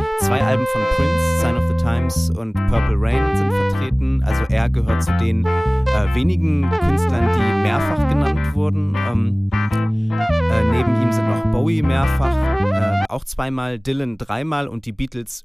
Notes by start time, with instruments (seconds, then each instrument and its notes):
0.01 trumpet A4
0.21 fingered electric bass G2, clean electric guitar G3 C4 D4, trumpet G4, muted clean electric guitar stroke
0.40 fingered electric bass A2, clean electric guitar E3 C4 E4, trumpet C5
0.81 clean electric guitar E3 C4 E4
0.98 fingered electric bass E2
1.39 clean electric guitar E3 C4 E4
1.57 fingered electric bass E2
1.96 clean electric guitar E3 C4
2.16 fingered electric bass E2
2.54 fingered electric bass G2, clean electric guitar C4 E4
2.74 fingered electric bass C2, clean electric guitar E3 C4 D4 G4
3.12 clean electric guitar E3 C4 G4, trumpet G4, muted clean electric guitar stroke
3.33 fingered electric bass G2
3.51 trumpet B4
3.72 clean electric guitar E3 C4 D4 G4
3.91 fingered electric bass C2
4.30 clean electric guitar E3 C4 D4 G4
4.49 fingered electric bass C2
4.88 fingered electric bass E2, clean electric guitar E3 C4 D4 G4
5.07 fingered electric bass F2, clean electric guitar F3 C4 F4 A4
5.45 clean electric guitar F3 C4 F4, trumpet A4
5.49 clean electric guitar A4
5.66 fingered electric bass C2
5.86 trumpet C5
6.04 clean electric guitar F3 C4 A4
6.23 fingered electric bass F2
6.63 clean electric guitar F3 C4, muted clean electric guitar stroke
6.72 trumpet A4
6.80 fingered electric bass F2, trumpet F4
6.90 trumpet G4
6.99 trumpet A4
7.09 trumpet C4
7.17 fingered electric bass F2, clean electric guitar F3 C4, trumpet F4
7.22 clean electric guitar F4 A4
7.27 trumpet A4
7.39 fingered electric bass G2, clean electric guitar G3 C4 D4 G4, trumpet G4
7.68 trumpet F4
7.76 clean electric guitar G3 C4 D4 G4, trumpet E4
7.85 trumpet D#4
7.97 fingered electric bass D2, trumpet D4
8.05 trumpet C4
8.15 trumpet D4
8.24 trumpet G4
8.35 clean electric guitar G3 C4 D4 G4
8.56 fingered electric bass G2
8.94 clean electric guitar G3 C4 D4 G4
9.14 fingered electric bass G2
9.52 fingered electric bass G#2, clean electric guitar G3 C4 D4 G4
9.71 fingered electric bass A2, clean electric guitar E3 C4 E4
10.10 clean electric guitar E3 C4 E4
10.19 trumpet F5
10.29 fingered electric bass E2, trumpet D5
10.40 trumpet B4
10.51 trumpet C5
10.60 trumpet B4
10.68 clean electric guitar E3 C4 E4
10.72 trumpet A4
10.80 trumpet F4
10.86 fingered electric bass A2, trumpet E4
11.26 clean electric guitar E3 C4
11.45 fingered electric bass A2
11.83 fingered electric bass E2, clean electric guitar E3 C4
12.02 fingered electric bass C2, clean electric guitar E3 C4 D4 G4
12.24 trumpet F4
12.33 trumpet D#4
12.41 clean electric guitar E3 C4 D4 G4, trumpet E4
12.53 trumpet G4
12.60 fingered electric bass G2
12.65 trumpet C5
12.71 trumpet E5
12.80 trumpet E5
12.91 trumpet F5
13.00 clean electric guitar E3 C4 D4 G4, trumpet G5